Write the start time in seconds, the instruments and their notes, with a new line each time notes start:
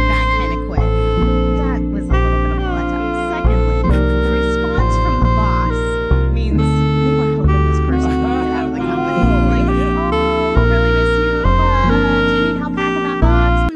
Already playing: fingered electric bass A1, clean electric guitar F3 A#3 D4 C5, tine electric piano F3 A#3 C4 D4 A5, tenor saxophone C5
0.33 clean electric guitar A4
0.77 fingered electric bass A1, tenor saxophone A4, clean electric guitar C5
1.17 tine electric piano F3 A#3, clean electric guitar A#3
1.22 fingered electric bass A#1, tine electric piano C4 D4
1.28 tine electric piano C5
1.65 clean electric guitar D4
2.10 fingered electric bass A#1, tenor saxophone G4, clean electric guitar C5
2.55 clean electric guitar D4, tenor saxophone F4
3.00 clean electric guitar A4
3.44 fingered electric bass A#1, tenor saxophone A4, clean electric guitar C5
3.83 clean electric guitar C3, tine electric piano F3 A#3, tenor saxophone C5
3.89 fingered electric bass C2, tine electric piano D#4 D5, tenor saxophone A#4
3.95 tine electric piano G4
4.32 clean electric guitar A#3
4.78 fingered electric bass A1, clean electric guitar F4, tenor saxophone C5
5.22 fingered electric bass A#1, clean electric guitar A#3, tenor saxophone C5
5.66 clean electric guitar D#4
5.70 tenor saxophone A#4
6.11 fingered electric bass C2, clean electric guitar F4
6.51 fingered electric bass D2, clean electric guitar D3, tine electric piano A3 D#4
6.56 tine electric piano D3 C4, tenor saxophone A4
6.61 tine electric piano A4
7.01 clean electric guitar C4
7.44 fingered electric bass D2, clean electric guitar F#4, tenor saxophone G4
7.88 clean electric guitar C4, tenor saxophone F#4
8.33 clean electric guitar D#4
8.78 fingered electric bass A1, tenor saxophone F4, clean electric guitar F#4
9.17 tine electric piano F3 A#3
9.22 fingered electric bass A#1, tine electric piano C4 D4
9.27 tine electric piano G4
9.69 tenor saxophone G4
10.12 fingered electric bass D2, tenor saxophone A4
10.55 fingered electric bass A#1, tenor saxophone A#4
11.44 fingered electric bass F1, tenor saxophone C5
11.84 tine electric piano F3 A#3
11.89 fingered electric bass G1, tine electric piano C4 D4, tenor saxophone A#4
11.95 tine electric piano A5
12.77 fingered electric bass A1, tenor saxophone G4
13.22 fingered electric bass A#1, tenor saxophone F4